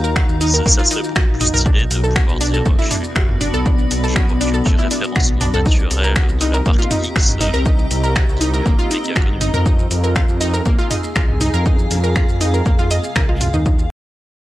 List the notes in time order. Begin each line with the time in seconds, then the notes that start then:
Already playing: D#2 D#4 F#4 F5 A#5
0.04 A#4 A#5, shaker
0.16 F#4 F#5, finger snap, kick, shaker
0.29 D#2, shaker
0.41 D#4 D#5, open hi-hat, shaker
0.54 A#4 A#5, shaker
0.66 A#1 A#3 A#4, kick, shaker
0.79 F4 F5, shaker
0.91 D#4 D#5, open hi-hat, shaker
1.04 shaker
1.16 A#1 F#4 F#5, finger snap, kick, shaker
1.41 D#4 D#5, mid tom, open hi-hat, shaker
1.54 B1 A#4 A#5, mid tom, shaker
1.66 B3 D4 D5, kick, shaker
1.79 shaker
1.91 B1, open hi-hat, shaker
2.04 A4 A5, shaker
2.16 F#4 F#5, finger snap, kick, shaker
2.29 B1 D5, shaker
2.41 D4 D5 B5, open hi-hat, shaker
2.54 A4 A5, shaker
2.66 F#1 A3 A4, kick, shaker
2.79 E4 E5, shaker
2.91 D4 D5, mid tom, open hi-hat, shaker
3.04 shaker
3.16 F#1 F#4 F#5, finger snap, kick, shaker
3.29 mid tom
3.41 D4 D5, mid tom, open hi-hat, shaker
3.54 B1 A4 A5, shaker
3.66 D4 D5, kick, shaker
3.79 shaker
3.91 B1, open hi-hat, shaker
4.04 A4 A5, shaker
4.16 F#4 F#5, finger snap, kick, shaker
4.29 B1, shaker
4.41 D4 D5, open hi-hat, shaker
4.54 A4 A5, shaker
4.66 F#1 A3 A4, kick, shaker
4.79 E4 E5, shaker
4.91 D4 D5, open hi-hat, shaker
5.04 shaker
5.16 B1 F#4 F#5, finger snap, kick, shaker
5.41 D4 D5, mid tom, open hi-hat, shaker
5.54 C2 A4 A5, mid tom, shaker
5.66 C4 D#4 D#5, kick, shaker
5.79 G4, shaker
5.91 C2, open hi-hat, shaker
6.04 A#4 A#5, shaker
6.16 F#4 F#5, finger snap, kick, shaker
6.21 D#5
6.29 C2, shaker
6.41 D#4 D#5, open hi-hat, shaker
6.54 A#4 A#5, shaker
6.66 G1 A#3 A#4, kick, shaker
6.79 F4 F5, shaker
6.91 D#4 D#5, mid tom, open hi-hat, shaker
7.04 shaker
7.16 G1 F#4 F#5, finger snap, kick, shaker
7.29 mid tom
7.41 D#4 D#5, mid tom, open hi-hat, shaker
7.54 C2 A#4 A#5, shaker
7.66 D#4 D#5, kick, shaker
7.79 shaker
7.91 C2, open hi-hat, shaker
8.04 A#4 A#5, shaker
8.16 F#4 F#5, finger snap, kick, shaker
8.29 C2, shaker
8.41 D#4 D#5, open hi-hat, shaker
8.54 A#4 A#5, shaker
8.66 G1 A#3 A#4, kick, shaker
8.79 F4 F5, shaker
8.91 D#4 D#5, open hi-hat, shaker
9.04 shaker
9.16 G1 F#4 F#5, finger snap, kick, shaker
9.41 D#4 D#5, mid tom, open hi-hat, shaker
9.54 F2 A#4 A#5, mid tom, shaker
9.66 D#4 D#5, kick, shaker
9.79 G#5, shaker
9.91 F2, open hi-hat, shaker
9.96 G#4
10.04 A#4 A#5, shaker
10.16 F4 F5, finger snap, kick, shaker
10.29 F2, shaker
10.38 D#4 D#5 F5, open hi-hat, shaker
10.54 A#4 A#5, shaker
10.66 C2 A#3 A#4, kick, shaker
10.79 F4 F5, shaker
10.91 D#4 D#5, mid tom, open hi-hat, shaker
11.04 shaker
11.16 C2 F4 F5, finger snap, kick, shaker
11.29 mid tom
11.41 D#4 D#5, mid tom, open hi-hat, shaker
11.54 F2 A#4 A#5, shaker
11.66 D#4 D#5, kick, shaker
11.79 shaker
11.91 F2, open hi-hat, shaker
12.04 A#4 A#5, shaker
12.16 F4 F5, finger snap, kick, shaker
12.29 F2, shaker
12.41 D#4 D#5, open hi-hat, shaker
12.54 A#4 A#5, shaker
12.66 F2 A#3 A#4, kick, shaker
12.79 F4 F5, shaker
12.91 D#5 D#6, open hi-hat, shaker
13.04 shaker
13.16 C2 A#4 A#5, finger snap, kick, shaker
13.29 F4 F5
13.41 F4 F5, mid tom, open hi-hat, shaker
13.54 D#2 D#4 D#5, mid tom, shaker
13.66 D#4 D#5, kick, shaker
13.79 shaker